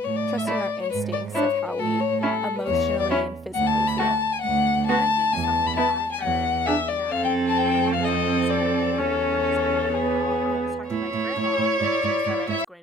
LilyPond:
<<
  \new Staff \with { instrumentName = "Violin" } { \time 4/4 \key a \mixolydian \tempo 4 = 134 cis''16 d''8 e''16 d''8. cis''16 b'8 d''8 cis''8. b'16 | a'8 cis''8 a'8. b'16 cis''8. d''16 cis''8 r8 | \key a \major fis''16 a''8 b''16 a''8. gis''16 fis''4 a''4 | gis''16 a''8 b''16 a''8. gis''16 fis''4 e''8 d''8 |
f''16 g''8 a''16 g''8. f''16 dis''4 d''4 | cis''2. r4 | r4 cis''4 d''4. e''8 | }
  \new Staff \with { instrumentName = "Violin" } { \time 4/4 \key a \mixolydian r4 e'4 r4 e'4 | r4 e'4 r4 e'4 | \key a \major r4 fis'4 r4 fis'4 | r4 e'4 r4 gis'4 |
a'2 a'2 | a'2 gis'4. r8 | cis''1 | }
  \new Staff \with { instrumentName = "Viola" } { \time 4/4 \key a \mixolydian r4 a4 r4 d'4 | r4 cis'4 r4 cis'4 | \key a \major r4 a4 r4 b4 | r4 b4 r4 d'4 |
c'2 c'2 | cis'2 b4. r8 | e'8 e'8 e'8 e'8 e'8 e'8 e'8 e'8 | }
  \new Staff \with { instrumentName = "Cello" } { \clef bass \time 4/4 \key a \mixolydian a,4 r4 gis,4 r4 | a,4 r4 e,4 r4 | \key a \major d,4 r4 d,4 r4 | e,4 r4 e,4 r4 |
f,1 | e,2.~ e,8 r8 | a,8 a,8 a,8 a,8 gis,8 gis,8 gis,8 gis,8 | }
>>